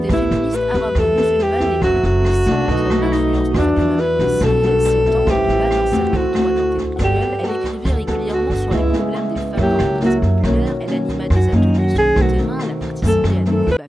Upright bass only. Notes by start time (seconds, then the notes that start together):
0.10 A1
0.31 A1
0.74 E2
0.95 E2
1.82 F#1
2.03 F#1
2.46 C2
2.68 B1
3.54 E2
3.76 E2
4.19 B1
4.41 B1
5.27 A1
5.48 A1
5.92 E2
6.13 D2
6.99 G1
7.85 D2
8.08 D2
8.50 G1
8.72 C#2
9.58 F#2
9.80 C#2
10.22 F#2
10.44 B1
11.30 F#2
11.52 F#2
11.95 B1
12.16 B1
13.02 F#2
13.24 F#2
13.67 D#2